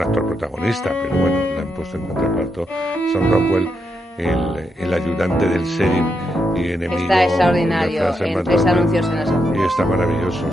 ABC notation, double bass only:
X:1
M:4/4
L:1/8
Q:1/4=114
K:A
V:1 name="Double bass" clef=bass
A,,, z3 F,,, z2 =G,,, | A,,, z3 ^A,,, z3 | B,,, z3 E,, z E,, =G,,, | A,,, z3 E,,, z3 |
[K:Am] A,,,3 E,,, z A,,,2 G,,, |]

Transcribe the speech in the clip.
actor protagonista, pero bueno, le han puesto en reparto Son Rockwell, el, el ayudante del sheriff y enemigo. Está extraordinario en tres anuncios en las Y afueras. está maravilloso, o